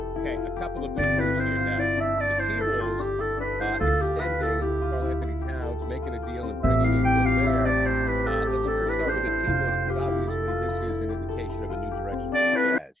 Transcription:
Already playing: upright bass F1, harp D4 E4 G4 A4
0.16 harp E4
0.36 harp F4
0.56 harp G4
0.77 harp C4
0.96 upright bass G1, harp D4, clarinet D5
1.17 harp E4, clarinet B4
1.37 harp E4, clarinet C5
1.57 harp F4
1.77 harp E4, clarinet D5
1.97 harp D4, clarinet E5
2.17 harp E4, clarinet D5
2.37 harp E4, clarinet C5
2.58 harp A4, clarinet A4
2.78 clarinet F4, harp G4
2.99 harp D4, clarinet G4
3.19 harp E4, clarinet A4
3.40 harp D4, clarinet B4
3.60 harp E4, clarinet C5
3.80 upright bass D2, harp F4, clarinet A4
4.00 harp G4, clarinet G4
4.20 harp F4, clarinet B4
4.41 harp E4, clarinet A4
4.61 harp E4, clarinet G4
4.81 harp F4
5.02 harp E4
5.22 harp E4
5.41 harp G4
5.62 harp A4
5.82 harp E4
6.02 harp F4
6.23 harp G4
6.43 harp C4
6.63 upright bass A1, woodwind section C3 A3 G4, harp C4, clarinet E5
6.84 harp E4, clarinet F5
7.04 harp E4, clarinet G5
7.25 harp F4, clarinet F5
7.44 harp E4, clarinet E5
7.64 harp D4, clarinet D5
7.84 harp E4, clarinet C5
8.05 harp E4, clarinet B4
8.25 harp A4, clarinet A4
8.46 harp G4, clarinet G4
8.65 harp D4, clarinet A4
8.86 harp E4
8.90 clarinet B4
9.07 harp D4, clarinet C5
9.27 harp E4
9.47 upright bass F1, harp F4
9.67 harp G4
9.87 harp F4, clarinet G4
10.08 harp E4
10.28 harp E4, clarinet A4
10.48 harp F4
10.68 harp E4
10.88 harp E4
11.09 harp G4
11.29 harp A4
11.49 harp E4
11.70 harp F4
11.91 harp G4
12.12 harp C4
12.32 harp D4, clarinet D5
12.53 harp E4, clarinet B4
12.73 harp E4

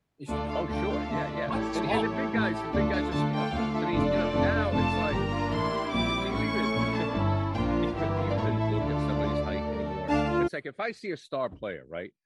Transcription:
0.28 cello section D2, double bass section D2, viola section A3 D4, violin section F4 A4 D5
0.49 viola section A3 D4, violin section F4 A4 F5
0.69 cello section D2, double bass section D2, viola section A3 D4, violin section F4 A4 G5
0.90 viola section A3 D4, violin section F4 A4 F5
1.10 cello section D2, double bass section D2, viola section A3 D4, violin section F4 A4 E5
1.30 viola section A3 D4, violin section F4 A4 D5
1.51 double bass section A1, cello section A2, viola section A3 E4, violin section G4 A4 C#5
1.71 viola section A3 E4, violin section G4 A4
1.91 double bass section A1, cello section A2, viola section A3 E4, violin section G4 A4
2.12 viola section A3 E4, violin section G4 A4
2.32 double bass section A1, cello section A2, viola section A3 E4, violin section G4 A4
2.52 viola section A3 E4, violin section G4 A4
2.73 double bass section D2, cello section D2, viola section A3 D4, violin section F4 A4 D5
2.92 viola section A3 D4, violin section F4 A4 F5
3.12 double bass section D2, cello section D2, viola section A3 D4, violin section F4 A4 A5
3.33 viola section A3 D4, violin section F4 A4 G5
3.53 double bass section D2, cello section D2, viola section A3 D4, violin section F4 A4 F5
3.73 viola section A3 D4, violin section F4 A4 E5
3.93 double bass section F1, cello section F2, viola section A3 D4, violin section F4 A4 D5
4.12 viola section A3 D4, violin section F4 A4
4.32 double bass section F1, cello section F2, viola section A3 D4, violin section F4 A4
4.53 viola section A3 D4, violin section F4 A4
4.72 double bass section F1, cello section F2, viola section A3 D4, violin section F4 A4 A5
4.92 viola section A3 D4, violin section F4 A4
5.11 double bass section G1, cello section G2, viola section A#3 D4, violin section G4 A#4 A#5
5.31 violin section F4
5.51 double bass section A1, cello section A2, violin section E4 A4 C6
5.72 violin section G4
5.92 double bass section A#1, cello section A#2, viola section G3 C4, violin section D6
6.12 viola section G3
6.32 double bass section A1, cello section A2, viola section A3 C#4, violin section E4 C#6
6.53 viola section A3
6.73 double bass section A#1, cello section A#2, violin section C#4 E4
6.93 violin section D4 A5
7.13 double bass section G1, cello section G2, viola section C#4 E4, violin section E4 A4
7.54 double bass section A#1, cello section A#2, viola section F3 D4, violin section F4 A#4 G5
7.87 violin section F5
7.95 double bass section G1, cello section G2, viola section E3 E4, violin section G4 A#4 E5
8.16 violin section F4
8.29 violin section D5
8.37 double bass section A1, cello section A2, viola section A3 E4, violin section E4 A4 C#5
8.58 violin section E5
8.73 violin section E5
8.80 double bass section D2, cello section D3, viola section A3 D4, violin section F4 A4 D5
9.22 violin section F4
9.44 violin section A4
9.67 violin section A#4
9.87 violin section A4
10.08 double bass section D2, cello section D3, viola section D4, violin section F5 A5
10.30 viola section F4

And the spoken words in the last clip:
as you know. Oh, sure, yeah, yeah. And, and, the big guys, the big guys are skilled. I mean, you know, now it's like, do you even? you know, do you even look at somebody's height anymore? It's like if I see a star player, right?